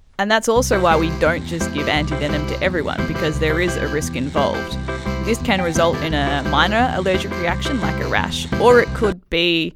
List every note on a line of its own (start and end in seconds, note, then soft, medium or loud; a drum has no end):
0.56 0.84 C2 loud
0.56 high conga soft
0.56 long guiro medium
0.73 0.79 E4 medium
0.73 0.80 G4 medium
0.73 0.80 C5 medium
0.90 1.19 C2 medium
0.90 1.15 E4 medium
0.90 1.15 G4 medium
0.90 1.16 C5 medium
0.90 high conga medium
0.90 short guiro medium
1.09 short guiro medium
1.26 1.53 E2 loud
1.26 high conga soft
1.26 long guiro medium
1.60 1.88 E2 medium
1.60 1.66 E4 medium
1.60 1.67 G4 medium
1.60 1.67 C5 medium
1.60 high conga medium
1.60 short guiro medium
1.77 1.90 E4 medium
1.77 1.90 G4 medium
1.77 1.90 C5 medium
1.77 short guiro medium
1.95 2.23 C2 medium
1.95 high conga soft
1.95 long guiro medium
2.12 2.18 E4 medium
2.12 2.18 G4 medium
2.12 2.18 C5 medium
2.29 2.58 C2 medium
2.29 2.53 E4 medium
2.29 2.54 G4 medium
2.29 2.54 C5 medium
2.29 high conga medium
2.29 short guiro medium
2.47 short guiro medium
2.64 2.92 E2 medium
2.64 high conga soft
2.64 long guiro medium
2.98 3.26 E2 medium
2.98 3.05 E4 medium
2.98 3.05 G4 medium
2.98 3.05 C5 medium
2.98 high conga medium
2.98 low conga medium
2.98 short guiro medium
3.15 3.28 E4 medium
3.15 3.28 G4 medium
3.15 3.28 C5 medium
3.15 low conga medium
3.15 short guiro medium
3.32 3.61 C2 loud
3.32 high conga soft
3.32 long guiro medium
3.50 3.56 E4 medium
3.50 3.56 G4 medium
3.50 3.56 C5 medium
3.67 3.95 C2 medium
3.67 3.92 E4 medium
3.67 3.92 G4 medium
3.67 3.93 C5 medium
3.67 high conga medium
3.67 short guiro medium
3.85 short guiro medium
4.02 4.30 E2 medium
4.02 high conga soft
4.02 long guiro medium
4.36 4.65 E2 medium
4.36 4.43 E4 medium
4.36 4.43 G4 medium
4.36 4.43 C5 medium
4.36 high conga medium
4.36 short guiro medium
4.54 4.66 E4 medium
4.54 4.66 G4 medium
4.54 4.67 C5 medium
4.54 short guiro medium
4.71 4.99 C2 loud
4.71 high conga soft
4.71 long guiro medium
4.88 4.95 E4 medium
4.88 4.95 G4 medium
4.88 4.95 C5 medium
5.05 5.34 C2 medium
5.05 5.30 E4 medium
5.05 5.30 G4 medium
5.05 5.30 C5 medium
5.05 high conga medium
5.05 short guiro medium
5.24 short guiro medium
5.40 5.68 E2 loud
5.40 high conga soft
5.40 long guiro medium
5.59 5.75 G5 medium
5.75 6.03 E2 medium
5.75 5.81 E4 medium
5.75 5.82 G4 medium
5.75 5.82 C5 medium
5.75 5.84 E5 medium
5.75 high conga medium
5.75 low conga medium
5.75 short guiro medium
5.84 5.94 C5 medium
5.93 6.05 E4 medium
5.93 6.06 G4 medium
5.93 6.06 A4 medium
5.93 low conga medium
5.93 short guiro medium
6.10 6.38 C2 loud
6.10 high conga soft
6.10 long guiro medium
6.27 6.33 E4 medium
6.27 6.33 G4 medium
6.27 6.34 C5 medium
6.45 6.73 C2 medium
6.45 6.69 E4 medium
6.45 6.70 G4 medium
6.45 6.69 C5 medium
6.45 high conga medium
6.45 short guiro medium
6.62 short guiro medium
6.79 7.07 E2 loud
6.79 high conga soft
6.79 long guiro medium
7.14 7.42 E2 loud
7.14 7.20 E4 medium
7.14 7.20 G4 medium
7.14 7.20 C5 medium
7.14 high conga medium
7.14 short guiro medium
7.31 7.43 E4 medium
7.31 7.43 G4 medium
7.31 7.44 C5 medium
7.31 short guiro medium
7.49 7.76 C2 loud
7.49 high conga soft
7.49 long guiro medium
7.65 7.72 E4 medium
7.65 7.72 G4 medium
7.65 7.72 C5 medium
7.83 8.11 C2 medium
7.83 8.07 E4 medium
7.83 8.07 G4 medium
7.83 8.08 C5 medium
7.83 high conga medium
7.83 short guiro medium
8.01 short guiro medium
8.17 8.45 E2 loud
8.17 high conga soft
8.17 long guiro medium
8.52 8.80 E2 medium
8.52 8.58 E4 medium
8.52 8.59 G4 medium
8.52 8.59 C5 medium
8.52 high conga medium
8.52 low conga medium
8.52 short guiro medium
8.70 8.82 E4 medium
8.70 8.82 G4 medium
8.70 8.82 C5 medium
8.70 low conga medium
8.70 short guiro medium
8.87 9.12 C2 loud
8.87 high conga soft
8.87 long guiro medium
9.03 9.10 E4 medium
9.03 9.10 G4 medium
9.03 9.10 B4 medium